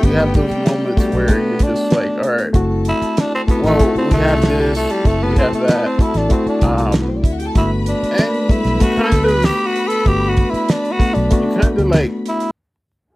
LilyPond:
<<
  \new Staff \with { instrumentName = "String section" } { \time 4/4 \key g \major \tempo 4 = 96 <g' g''>2.~ <g' g''>8 r8 | <a' a''>1~ | <a' a''>2. r32 <b b'>32 <c' c''>32 <d' d''>32 <e' e''>32 <fis' fis''>32 <g' g''>32 <a' a''>32 | <b' b''>1~ |
<b' b''>2.~ <b' b''>8 r8 | }
  \new Staff \with { instrumentName = "Tenor saxophone" } { \time 4/4 \key g \major b8 g4 g8 b8 d'4 r8 | r8 e'8 d'16 c'16 b16 a8 c'16 a8. g16 a16 g16 | a16 b16 c'16 a16 b16 c'16 e'16 d'16 c'16 d'8 r4 r16 | e'8 d'4 e'8 \tuplet 3/2 { fis'8 a'8 b'8 g'8 fis'8 a'8 } |
\tuplet 3/2 { g'8 fis'8 e'8 d'8 fis'8 d'8~ } d'8. r8. e'8 | }
  \new Staff \with { instrumentName = "Reed electric piano" } { \time 4/4 \key g \major <a b d' g'>4 r8 <a b d' fis'>8 <a b d' a'>4. r8 | <a c' e' fis'>4 r8 <a c' e' fis'>8 <a c' e' f' fis'>4. r8 | <a c' e' a'>4 r8 <a c' e' fis'>8 <a c' e' fis'>4. r8 | <a bes b d' fis'>4 r8 <a b d' a'>8 <a b d' fis'>4. r8 |
<a b d' fis'>4 r8 <a b d' fis'>8 <a b d' fis'>4. r8 | }
  \new Staff \with { instrumentName = "Fingered electric bass" } { \clef bass \time 4/4 \key g \major g,,8. r4 b,,16 r2 | fis,,8. r4 a,,16 r8 c,4~ c,16 r16 | fis,,8. r4 a,,16 r8 c,8. b,,16 d,8 | g,,8. r4 b,,16 r8 d,8. r8. |
g,,8. r4 b,,16 r8. d,8 r8. | }
  \new DrumStaff \with { instrumentName = "Drums" } \drummode { \time 4/4 <hh bd>16 hh16 <hh bd>16 hh16 <hh sn>8 <hh bd>16 hh16 <hh bd>8 <hh bd>16 hh16 <hh sn>8 hh16 hh16 | <hh bd>8 hh16 hh16 <hh sn>8 <hh bd>16 <hh sn>16 <hh bd>16 hh16 <hh bd>16 hh16 <hh sn>8 hh16 hh16 | <hh bd>8 <hh bd>16 hh16 <hh sn>8 <hh bd>16 <hh sn>16 <hh bd>16 hh16 <hh bd>16 hh16 <hh sn>8 <hh bd>16 hh16 | <hh bd>8 hh16 hh16 <hh sn>16 hh16 <hh bd>16 <hh sn>16 <hh bd>16 hh16 <hh bd>16 hh16 <hh sn>8 hh16 hh16 |
<hh bd>8 <hh bd>16 hh16 <hh sn>16 hh16 <hh bd>16 hh16 <hh bd>8 <hh bd>16 hh16 <hh sn>8 hh16 hh16 | }
>>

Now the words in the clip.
You have those moments where you're just like, all right, well, we have this, we have that. Um and you kind of you kind of like